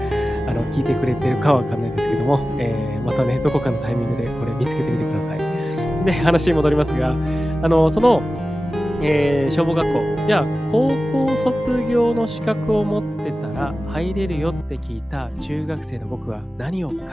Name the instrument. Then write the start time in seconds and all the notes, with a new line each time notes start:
nylon-string guitar
Already playing: A#2 D#3 G4
0.11 G#2 G#4
0.48 D#3
0.86 F4
1.22 G#2 G4
1.98 G#4
2.35 C#3
2.73 G#3
3.11 C5
3.48 A#2 C#5
3.88 C3
4.25 C#3 G#4
4.64 D#3 A#4
5.02 D#4
5.39 G4
5.77 A#2 F4
6.16 D#4
6.52 G4
6.88 D#3 G4
7.26 D#4
7.64 D#4
8.00 D#3 F4
8.39 F3
8.73 G3 G#4
9.07 G#2 A#4
9.47 D#3
9.81 G#4
10.18 D#3 G#4
10.55 D#4
10.89 A#4
11.28 G#2 C5
11.65 D#3
12.04 D#4
12.41 D#3
12.81 D#4
13.19 G#4
13.55 G#2
14.32 D#3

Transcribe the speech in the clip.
あの、聞いてくれてるかはわかんないですけども、えー、またね、どこかのタイミングでこれ見つけてみてください。で、話に戻りますが、あの、その、えー、消防学校。じゃあ、高校卒業の資格を持ってたら入れるよって聞いた中学生の僕は何を考